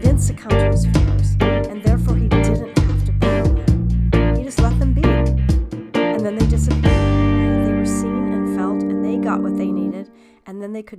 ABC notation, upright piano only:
X:1
M:4/4
L:1/16
Q:1/4=66
K:Gm
V:1 name="Upright piano"
z2 [DGBd] z3 [DGBd] z3 [DGBd] [Bd] z2 [DGBd] [Bd] | z2 [DFBd] z3 [DFBd] z3 [DFBd] [Bd] z2 [DGBd]2- | [DGBd]16 |]